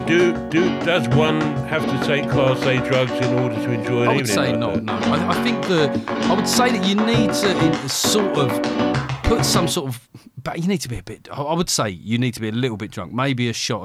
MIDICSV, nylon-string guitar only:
0, 0, Header, 1, 3, 480
1, 0, Start_track
1, 0, Tempo, 301054
1, 1776, Time_signature, 4, 2, 24, 8
1, 19067, End_track
2, 0, Start_track
2, 0, Title_t, "Nylon-string guitar"
2, 0, Program_c, 0, 24
2, 86, Note_on_c, 0, 66, 58
2, 105, Note_on_c, 0, 61, 55
2, 106, Note_on_c, 0, 58, 54
2, 116, Note_on_c, 0, 54, 47
2, 305, Note_off_c, 0, 66, 0
2, 312, Note_off_c, 0, 61, 0
2, 320, Note_off_c, 0, 58, 0
2, 324, Note_on_c, 0, 66, 60
2, 331, Note_on_c, 0, 61, 55
2, 333, Note_off_c, 0, 54, 0
2, 339, Note_on_c, 0, 58, 54
2, 350, Note_on_c, 0, 54, 45
2, 788, Note_off_c, 0, 54, 0
2, 788, Note_off_c, 0, 58, 0
2, 791, Note_off_c, 0, 61, 0
2, 793, Note_off_c, 0, 66, 0
2, 895, Note_on_c, 0, 49, 69
2, 899, Note_on_c, 0, 54, 64
2, 902, Note_on_c, 0, 58, 74
2, 907, Note_on_c, 0, 61, 71
2, 909, Note_on_c, 0, 66, 68
2, 945, Note_off_c, 0, 49, 0
2, 949, Note_off_c, 0, 54, 0
2, 958, Note_off_c, 0, 58, 0
2, 964, Note_on_c, 0, 49, 77
2, 966, Note_off_c, 0, 61, 0
2, 968, Note_on_c, 0, 54, 75
2, 969, Note_off_c, 0, 66, 0
2, 977, Note_on_c, 0, 58, 70
2, 985, Note_on_c, 0, 61, 91
2, 988, Note_on_c, 0, 66, 90
2, 1023, Note_off_c, 0, 49, 0
2, 1023, Note_off_c, 0, 54, 0
2, 1029, Note_off_c, 0, 58, 0
2, 1030, Note_on_c, 0, 42, 89
2, 1034, Note_off_c, 0, 61, 0
2, 1037, Note_off_c, 0, 66, 0
2, 1042, Note_on_c, 0, 49, 99
2, 1042, Note_on_c, 0, 54, 86
2, 1048, Note_on_c, 0, 58, 87
2, 1053, Note_on_c, 0, 61, 83
2, 1056, Note_on_c, 0, 66, 88
2, 1266, Note_off_c, 0, 54, 0
2, 1273, Note_off_c, 0, 42, 0
2, 1279, Note_off_c, 0, 49, 0
2, 1282, Note_off_c, 0, 58, 0
2, 1284, Note_off_c, 0, 61, 0
2, 1285, Note_on_c, 0, 54, 61
2, 1286, Note_off_c, 0, 66, 0
2, 1298, Note_on_c, 0, 58, 60
2, 1305, Note_on_c, 0, 61, 66
2, 1516, Note_off_c, 0, 61, 0
2, 1521, Note_off_c, 0, 54, 0
2, 1526, Note_on_c, 0, 66, 58
2, 1527, Note_off_c, 0, 58, 0
2, 1535, Note_on_c, 0, 61, 55
2, 1545, Note_on_c, 0, 58, 54
2, 1553, Note_on_c, 0, 54, 45
2, 1761, Note_off_c, 0, 54, 0
2, 1761, Note_off_c, 0, 66, 0
2, 1766, Note_off_c, 0, 61, 0
2, 1771, Note_off_c, 0, 58, 0
2, 1773, Note_on_c, 0, 42, 77
2, 1776, Note_on_c, 0, 49, 83
2, 1780, Note_on_c, 0, 54, 88
2, 1791, Note_on_c, 0, 58, 93
2, 1791, Note_on_c, 0, 61, 88
2, 1795, Note_on_c, 0, 66, 93
2, 1983, Note_off_c, 0, 66, 0
2, 1995, Note_off_c, 0, 61, 0
2, 2000, Note_off_c, 0, 58, 0
2, 2002, Note_on_c, 0, 66, 62
2, 2006, Note_off_c, 0, 42, 0
2, 2008, Note_off_c, 0, 49, 0
2, 2009, Note_off_c, 0, 54, 0
2, 2015, Note_on_c, 0, 61, 54
2, 2019, Note_on_c, 0, 58, 53
2, 2028, Note_on_c, 0, 54, 53
2, 2226, Note_off_c, 0, 66, 0
2, 2244, Note_off_c, 0, 61, 0
2, 2245, Note_on_c, 0, 66, 63
2, 2250, Note_off_c, 0, 58, 0
2, 2254, Note_off_c, 0, 54, 0
2, 2263, Note_on_c, 0, 61, 55
2, 2268, Note_on_c, 0, 58, 53
2, 2273, Note_on_c, 0, 54, 51
2, 2719, Note_off_c, 0, 54, 0
2, 2721, Note_off_c, 0, 61, 0
2, 2724, Note_off_c, 0, 66, 0
2, 2725, Note_off_c, 0, 58, 0
2, 2837, Note_on_c, 0, 54, 69
2, 2839, Note_on_c, 0, 49, 70
2, 2846, Note_on_c, 0, 58, 69
2, 2851, Note_on_c, 0, 61, 73
2, 2855, Note_on_c, 0, 66, 70
2, 2882, Note_off_c, 0, 49, 0
2, 2897, Note_off_c, 0, 54, 0
2, 2898, Note_off_c, 0, 58, 0
2, 2901, Note_on_c, 0, 49, 76
2, 2903, Note_off_c, 0, 61, 0
2, 2909, Note_off_c, 0, 66, 0
2, 2916, Note_on_c, 0, 54, 79
2, 2917, Note_on_c, 0, 58, 84
2, 2922, Note_on_c, 0, 61, 85
2, 2928, Note_on_c, 0, 66, 82
2, 2961, Note_off_c, 0, 49, 0
2, 2969, Note_off_c, 0, 54, 0
2, 2974, Note_off_c, 0, 66, 0
2, 2978, Note_off_c, 0, 58, 0
2, 2978, Note_off_c, 0, 61, 0
2, 2980, Note_on_c, 0, 42, 90
2, 2980, Note_on_c, 0, 49, 89
2, 2988, Note_on_c, 0, 54, 90
2, 2993, Note_on_c, 0, 66, 105
2, 2997, Note_on_c, 0, 58, 85
2, 2998, Note_on_c, 0, 61, 96
2, 3212, Note_off_c, 0, 42, 0
2, 3212, Note_off_c, 0, 49, 0
2, 3216, Note_off_c, 0, 54, 0
2, 3219, Note_off_c, 0, 66, 0
2, 3221, Note_off_c, 0, 58, 0
2, 3221, Note_off_c, 0, 61, 0
2, 3234, Note_on_c, 0, 54, 59
2, 3244, Note_on_c, 0, 58, 68
2, 3255, Note_on_c, 0, 61, 67
2, 3267, Note_on_c, 0, 66, 77
2, 3447, Note_off_c, 0, 66, 0
2, 3456, Note_off_c, 0, 61, 0
2, 3459, Note_off_c, 0, 54, 0
2, 3464, Note_off_c, 0, 58, 0
2, 3466, Note_on_c, 0, 66, 61
2, 3476, Note_on_c, 0, 61, 55
2, 3487, Note_on_c, 0, 58, 53
2, 3493, Note_on_c, 0, 54, 50
2, 3696, Note_off_c, 0, 66, 0
2, 3698, Note_off_c, 0, 54, 0
2, 3701, Note_off_c, 0, 61, 0
2, 3706, Note_off_c, 0, 58, 0
2, 3709, Note_on_c, 0, 47, 83
2, 3717, Note_on_c, 0, 54, 84
2, 3726, Note_on_c, 0, 59, 94
2, 3727, Note_on_c, 0, 62, 86
2, 3734, Note_on_c, 0, 66, 97
2, 4173, Note_off_c, 0, 54, 0
2, 4179, Note_off_c, 0, 47, 0
2, 4187, Note_off_c, 0, 59, 0
2, 4188, Note_off_c, 0, 62, 0
2, 4192, Note_off_c, 0, 66, 0
2, 4192, Note_on_c, 0, 54, 63
2, 4208, Note_on_c, 0, 59, 63
2, 4220, Note_on_c, 0, 62, 72
2, 4221, Note_on_c, 0, 66, 66
2, 4418, Note_off_c, 0, 66, 0
2, 4420, Note_off_c, 0, 54, 0
2, 4429, Note_off_c, 0, 59, 0
2, 4430, Note_off_c, 0, 62, 0
2, 4437, Note_on_c, 0, 66, 55
2, 4449, Note_on_c, 0, 62, 52
2, 4462, Note_on_c, 0, 59, 47
2, 4664, Note_off_c, 0, 66, 0
2, 4669, Note_off_c, 0, 59, 0
2, 4669, Note_off_c, 0, 62, 0
2, 4922, Note_on_c, 0, 66, 58
2, 4942, Note_on_c, 0, 62, 57
2, 4959, Note_on_c, 0, 59, 44
2, 5147, Note_off_c, 0, 66, 0
2, 5157, Note_off_c, 0, 62, 0
2, 5165, Note_off_c, 0, 59, 0
2, 5169, Note_on_c, 0, 66, 56
2, 5181, Note_on_c, 0, 62, 57
2, 5192, Note_on_c, 0, 59, 48
2, 5631, Note_off_c, 0, 59, 0
2, 5632, Note_off_c, 0, 66, 0
2, 5632, Note_on_c, 0, 47, 71
2, 5638, Note_off_c, 0, 62, 0
2, 5642, Note_on_c, 0, 54, 87
2, 5650, Note_on_c, 0, 59, 86
2, 5662, Note_on_c, 0, 62, 80
2, 5664, Note_on_c, 0, 66, 88
2, 6099, Note_off_c, 0, 54, 0
2, 6104, Note_off_c, 0, 47, 0
2, 6107, Note_off_c, 0, 59, 0
2, 6119, Note_off_c, 0, 62, 0
2, 6119, Note_on_c, 0, 54, 62
2, 6120, Note_off_c, 0, 66, 0
2, 6126, Note_on_c, 0, 59, 58
2, 6136, Note_on_c, 0, 62, 59
2, 6144, Note_on_c, 0, 66, 69
2, 6347, Note_off_c, 0, 54, 0
2, 6351, Note_off_c, 0, 59, 0
2, 6356, Note_off_c, 0, 62, 0
2, 6357, Note_off_c, 0, 66, 0
2, 6376, Note_on_c, 0, 66, 58
2, 6382, Note_on_c, 0, 62, 54
2, 6399, Note_on_c, 0, 59, 45
2, 6596, Note_off_c, 0, 66, 0
2, 6599, Note_off_c, 0, 62, 0
2, 6601, Note_off_c, 0, 59, 0
2, 6855, Note_on_c, 0, 66, 57
2, 6877, Note_on_c, 0, 62, 50
2, 6881, Note_on_c, 0, 59, 53
2, 7076, Note_off_c, 0, 66, 0
2, 7087, Note_off_c, 0, 62, 0
2, 7089, Note_off_c, 0, 59, 0
2, 7093, Note_on_c, 0, 66, 62
2, 7111, Note_on_c, 0, 62, 53
2, 7119, Note_on_c, 0, 59, 43
2, 7556, Note_off_c, 0, 66, 0
2, 7564, Note_off_c, 0, 62, 0
2, 7569, Note_off_c, 0, 59, 0
2, 7790, Note_on_c, 0, 66, 54
2, 7801, Note_on_c, 0, 61, 60
2, 7809, Note_on_c, 0, 58, 57
2, 7811, Note_on_c, 0, 54, 51
2, 7886, Note_off_c, 0, 54, 0
2, 7897, Note_off_c, 0, 58, 0
2, 7903, Note_on_c, 0, 49, 58
2, 7904, Note_off_c, 0, 61, 0
2, 7905, Note_off_c, 0, 66, 0
2, 7905, Note_on_c, 0, 54, 64
2, 7917, Note_on_c, 0, 58, 67
2, 7923, Note_on_c, 0, 61, 64
2, 7924, Note_on_c, 0, 66, 65
2, 7955, Note_off_c, 0, 49, 0
2, 7961, Note_off_c, 0, 54, 0
2, 7965, Note_off_c, 0, 58, 0
2, 7970, Note_off_c, 0, 61, 0
2, 7970, Note_off_c, 0, 66, 0
2, 7975, Note_on_c, 0, 49, 83
2, 7980, Note_on_c, 0, 54, 79
2, 7984, Note_on_c, 0, 58, 90
2, 7989, Note_on_c, 0, 61, 93
2, 7990, Note_on_c, 0, 66, 89
2, 8029, Note_off_c, 0, 49, 0
2, 8035, Note_off_c, 0, 54, 0
2, 8035, Note_off_c, 0, 58, 0
2, 8043, Note_off_c, 0, 61, 0
2, 8045, Note_on_c, 0, 42, 96
2, 8048, Note_on_c, 0, 49, 97
2, 8049, Note_off_c, 0, 66, 0
2, 8054, Note_on_c, 0, 54, 94
2, 8054, Note_on_c, 0, 58, 106
2, 8062, Note_on_c, 0, 61, 96
2, 8068, Note_on_c, 0, 66, 105
2, 8497, Note_off_c, 0, 42, 0
2, 8500, Note_off_c, 0, 49, 0
2, 8510, Note_off_c, 0, 54, 0
2, 8516, Note_off_c, 0, 58, 0
2, 8516, Note_off_c, 0, 61, 0
2, 8516, Note_on_c, 0, 42, 96
2, 8518, Note_off_c, 0, 66, 0
2, 8519, Note_on_c, 0, 49, 92
2, 8529, Note_on_c, 0, 54, 98
2, 8534, Note_on_c, 0, 58, 91
2, 8535, Note_on_c, 0, 61, 108
2, 8537, Note_on_c, 0, 66, 99
2, 8987, Note_off_c, 0, 42, 0
2, 8989, Note_off_c, 0, 49, 0
2, 8994, Note_off_c, 0, 54, 0
2, 8996, Note_off_c, 0, 58, 0
2, 8996, Note_off_c, 0, 61, 0
2, 8998, Note_off_c, 0, 66, 0
2, 9219, Note_on_c, 0, 66, 57
2, 9234, Note_on_c, 0, 61, 59
2, 9243, Note_on_c, 0, 58, 56
2, 9252, Note_on_c, 0, 54, 55
2, 9458, Note_off_c, 0, 66, 0
2, 9466, Note_off_c, 0, 61, 0
2, 9470, Note_off_c, 0, 58, 0
2, 9475, Note_off_c, 0, 54, 0
2, 9709, Note_on_c, 0, 66, 62
2, 9720, Note_on_c, 0, 61, 64
2, 9723, Note_on_c, 0, 58, 60
2, 9732, Note_on_c, 0, 49, 72
2, 9737, Note_on_c, 0, 54, 50
2, 9741, Note_off_c, 0, 66, 0
2, 9752, Note_off_c, 0, 61, 0
2, 9755, Note_off_c, 0, 58, 0
2, 9769, Note_off_c, 0, 54, 0
2, 9784, Note_off_c, 0, 49, 0
2, 9803, Note_on_c, 0, 49, 73
2, 9811, Note_on_c, 0, 54, 75
2, 9818, Note_on_c, 0, 58, 80
2, 9823, Note_on_c, 0, 66, 82
2, 9826, Note_on_c, 0, 61, 76
2, 9855, Note_off_c, 0, 49, 0
2, 9868, Note_off_c, 0, 54, 0
2, 9870, Note_off_c, 0, 61, 0
2, 9871, Note_off_c, 0, 58, 0
2, 9874, Note_on_c, 0, 49, 82
2, 9880, Note_off_c, 0, 66, 0
2, 9887, Note_on_c, 0, 54, 93
2, 9890, Note_on_c, 0, 58, 89
2, 9890, Note_on_c, 0, 61, 99
2, 9899, Note_on_c, 0, 66, 98
2, 9938, Note_off_c, 0, 49, 0
2, 9939, Note_off_c, 0, 54, 0
2, 9940, Note_off_c, 0, 58, 0
2, 9947, Note_off_c, 0, 61, 0
2, 9949, Note_off_c, 0, 66, 0
2, 9953, Note_on_c, 0, 42, 106
2, 9957, Note_on_c, 0, 49, 100
2, 9958, Note_on_c, 0, 54, 97
2, 9959, Note_on_c, 0, 58, 111
2, 9966, Note_on_c, 0, 61, 99
2, 9968, Note_on_c, 0, 66, 110
2, 10417, Note_off_c, 0, 42, 0
2, 10418, Note_off_c, 0, 49, 0
2, 10427, Note_off_c, 0, 54, 0
2, 10428, Note_off_c, 0, 58, 0
2, 10431, Note_off_c, 0, 61, 0
2, 10432, Note_off_c, 0, 66, 0
2, 10436, Note_on_c, 0, 42, 100
2, 10437, Note_on_c, 0, 49, 90
2, 10444, Note_on_c, 0, 54, 94
2, 10448, Note_on_c, 0, 58, 99
2, 10457, Note_on_c, 0, 66, 92
2, 10458, Note_on_c, 0, 61, 94
2, 10894, Note_off_c, 0, 42, 0
2, 10897, Note_off_c, 0, 58, 0
2, 10899, Note_off_c, 0, 49, 0
2, 10899, Note_off_c, 0, 66, 0
2, 10905, Note_off_c, 0, 54, 0
2, 10907, Note_off_c, 0, 61, 0
2, 11149, Note_on_c, 0, 66, 71
2, 11158, Note_on_c, 0, 61, 67
2, 11164, Note_on_c, 0, 58, 54
2, 11172, Note_on_c, 0, 54, 59
2, 11368, Note_off_c, 0, 54, 0
2, 11380, Note_on_c, 0, 47, 93
2, 11382, Note_off_c, 0, 66, 0
2, 11386, Note_off_c, 0, 61, 0
2, 11387, Note_off_c, 0, 58, 0
2, 11387, Note_on_c, 0, 54, 93
2, 11393, Note_on_c, 0, 59, 88
2, 11402, Note_on_c, 0, 62, 97
2, 11407, Note_on_c, 0, 66, 85
2, 11609, Note_off_c, 0, 66, 0
2, 11617, Note_off_c, 0, 47, 0
2, 11621, Note_off_c, 0, 54, 0
2, 11624, Note_off_c, 0, 59, 0
2, 11628, Note_off_c, 0, 62, 0
2, 11628, Note_on_c, 0, 66, 68
2, 11649, Note_on_c, 0, 62, 60
2, 11657, Note_on_c, 0, 59, 53
2, 11849, Note_off_c, 0, 66, 0
2, 11862, Note_off_c, 0, 62, 0
2, 11868, Note_on_c, 0, 66, 63
2, 11871, Note_off_c, 0, 59, 0
2, 11881, Note_on_c, 0, 62, 61
2, 11890, Note_on_c, 0, 59, 57
2, 11940, Note_off_c, 0, 59, 0
2, 11951, Note_off_c, 0, 62, 0
2, 11955, Note_off_c, 0, 66, 0
2, 11955, Note_on_c, 0, 54, 67
2, 11959, Note_on_c, 0, 59, 71
2, 11970, Note_on_c, 0, 62, 69
2, 11975, Note_on_c, 0, 66, 69
2, 12007, Note_off_c, 0, 54, 0
2, 12010, Note_off_c, 0, 59, 0
2, 12021, Note_off_c, 0, 62, 0
2, 12022, Note_off_c, 0, 66, 0
2, 12026, Note_on_c, 0, 54, 90
2, 12029, Note_on_c, 0, 59, 89
2, 12040, Note_on_c, 0, 62, 88
2, 12041, Note_on_c, 0, 66, 85
2, 12083, Note_off_c, 0, 54, 0
2, 12090, Note_off_c, 0, 62, 0
2, 12092, Note_off_c, 0, 59, 0
2, 12094, Note_off_c, 0, 66, 0
2, 12095, Note_on_c, 0, 47, 103
2, 12102, Note_on_c, 0, 54, 103
2, 12109, Note_on_c, 0, 62, 115
2, 12111, Note_on_c, 0, 59, 104
2, 12113, Note_on_c, 0, 66, 113
2, 12334, Note_off_c, 0, 47, 0
2, 12337, Note_off_c, 0, 54, 0
2, 12340, Note_off_c, 0, 62, 0
2, 12342, Note_off_c, 0, 59, 0
2, 12343, Note_off_c, 0, 66, 0
2, 12829, Note_on_c, 0, 54, 64
2, 12830, Note_on_c, 0, 59, 72
2, 12844, Note_on_c, 0, 62, 62
2, 12852, Note_on_c, 0, 66, 77
2, 13040, Note_off_c, 0, 66, 0
2, 13047, Note_off_c, 0, 62, 0
2, 13059, Note_on_c, 0, 66, 68
2, 13060, Note_off_c, 0, 54, 0
2, 13060, Note_off_c, 0, 59, 0
2, 13066, Note_on_c, 0, 62, 54
2, 13077, Note_on_c, 0, 59, 54
2, 13294, Note_off_c, 0, 66, 0
2, 13298, Note_off_c, 0, 62, 0
2, 13299, Note_off_c, 0, 59, 0
2, 13302, Note_on_c, 0, 47, 81
2, 13310, Note_on_c, 0, 54, 88
2, 13318, Note_on_c, 0, 59, 85
2, 13327, Note_on_c, 0, 62, 93
2, 13331, Note_on_c, 0, 66, 102
2, 13513, Note_off_c, 0, 66, 0
2, 13526, Note_off_c, 0, 62, 0
2, 13532, Note_off_c, 0, 59, 0
2, 13532, Note_on_c, 0, 66, 60
2, 13535, Note_off_c, 0, 47, 0
2, 13539, Note_off_c, 0, 54, 0
2, 13545, Note_on_c, 0, 62, 54
2, 13551, Note_on_c, 0, 59, 50
2, 13739, Note_off_c, 0, 66, 0
2, 13753, Note_off_c, 0, 62, 0
2, 13758, Note_on_c, 0, 66, 61
2, 13767, Note_off_c, 0, 59, 0
2, 13772, Note_on_c, 0, 62, 57
2, 13786, Note_on_c, 0, 59, 56
2, 13841, Note_off_c, 0, 59, 0
2, 13850, Note_off_c, 0, 62, 0
2, 13851, Note_on_c, 0, 54, 60
2, 13857, Note_off_c, 0, 66, 0
2, 13860, Note_on_c, 0, 59, 63
2, 13870, Note_on_c, 0, 62, 65
2, 13876, Note_on_c, 0, 66, 63
2, 13910, Note_off_c, 0, 54, 0
2, 13916, Note_off_c, 0, 59, 0
2, 13925, Note_off_c, 0, 62, 0
2, 13929, Note_on_c, 0, 54, 73
2, 13930, Note_off_c, 0, 66, 0
2, 13935, Note_on_c, 0, 59, 72
2, 13944, Note_on_c, 0, 62, 81
2, 13949, Note_on_c, 0, 66, 82
2, 13983, Note_off_c, 0, 59, 0
2, 13986, Note_off_c, 0, 54, 0
2, 13995, Note_off_c, 0, 66, 0
2, 13997, Note_off_c, 0, 62, 0
2, 14002, Note_on_c, 0, 47, 93
2, 14002, Note_on_c, 0, 59, 98
2, 14005, Note_on_c, 0, 54, 98
2, 14014, Note_on_c, 0, 66, 106
2, 14017, Note_on_c, 0, 62, 106
2, 14226, Note_off_c, 0, 47, 0
2, 14228, Note_off_c, 0, 54, 0
2, 14229, Note_off_c, 0, 62, 0
2, 14232, Note_off_c, 0, 59, 0
2, 14239, Note_off_c, 0, 66, 0
2, 14718, Note_on_c, 0, 54, 61
2, 14725, Note_on_c, 0, 59, 67
2, 14734, Note_on_c, 0, 62, 69
2, 14745, Note_on_c, 0, 66, 69
2, 14947, Note_off_c, 0, 66, 0
2, 14961, Note_off_c, 0, 54, 0
2, 14964, Note_off_c, 0, 59, 0
2, 14966, Note_on_c, 0, 66, 65
2, 14969, Note_off_c, 0, 62, 0
2, 14985, Note_on_c, 0, 62, 51
2, 14996, Note_on_c, 0, 59, 54
2, 15053, Note_off_c, 0, 66, 0
2, 15055, Note_on_c, 0, 49, 56
2, 15060, Note_off_c, 0, 59, 0
2, 15061, Note_on_c, 0, 54, 58
2, 15064, Note_off_c, 0, 62, 0
2, 15067, Note_on_c, 0, 58, 54
2, 15070, Note_on_c, 0, 61, 65
2, 15072, Note_on_c, 0, 66, 68
2, 15108, Note_off_c, 0, 49, 0
2, 15115, Note_off_c, 0, 54, 0
2, 15119, Note_off_c, 0, 58, 0
2, 15123, Note_off_c, 0, 61, 0
2, 15127, Note_off_c, 0, 66, 0
2, 15127, Note_on_c, 0, 49, 71
2, 15134, Note_on_c, 0, 54, 69
2, 15138, Note_on_c, 0, 58, 73
2, 15142, Note_on_c, 0, 61, 82
2, 15146, Note_on_c, 0, 66, 82
2, 15183, Note_off_c, 0, 49, 0
2, 15192, Note_off_c, 0, 54, 0
2, 15194, Note_off_c, 0, 58, 0
2, 15196, Note_off_c, 0, 61, 0
2, 15197, Note_off_c, 0, 66, 0
2, 15199, Note_on_c, 0, 42, 80
2, 15202, Note_on_c, 0, 49, 88
2, 15211, Note_on_c, 0, 54, 89
2, 15213, Note_on_c, 0, 58, 93
2, 15215, Note_on_c, 0, 61, 104
2, 15216, Note_on_c, 0, 66, 96
2, 15402, Note_off_c, 0, 42, 0
2, 15404, Note_off_c, 0, 49, 0
2, 15408, Note_off_c, 0, 54, 0
2, 15409, Note_off_c, 0, 58, 0
2, 15410, Note_off_c, 0, 61, 0
2, 15411, Note_off_c, 0, 66, 0
2, 19067, End_track
3, 0, Start_track
3, 0, Title_t, "Muted nylon-string guitar strokes"
3, 802, Note_on_c, 9, 29, 77
3, 961, Note_off_c, 9, 29, 0
3, 2737, Note_on_c, 9, 29, 80
3, 2897, Note_off_c, 9, 29, 0
3, 4682, Note_on_c, 9, 29, 73
3, 4842, Note_off_c, 9, 29, 0
3, 6614, Note_on_c, 9, 29, 71
3, 6774, Note_off_c, 9, 29, 0
3, 7568, Note_on_c, 9, 29, 77
3, 7728, Note_off_c, 9, 29, 0
3, 9007, Note_on_c, 9, 29, 85
3, 9167, Note_off_c, 9, 29, 0
3, 9481, Note_on_c, 9, 29, 78
3, 9641, Note_off_c, 9, 29, 0
3, 10913, Note_on_c, 9, 29, 78
3, 11072, Note_off_c, 9, 29, 0
3, 12350, Note_on_c, 9, 29, 80
3, 12509, Note_off_c, 9, 29, 0
3, 14245, Note_on_c, 9, 29, 69
3, 14404, Note_off_c, 9, 29, 0
3, 19067, End_track
0, 0, End_of_file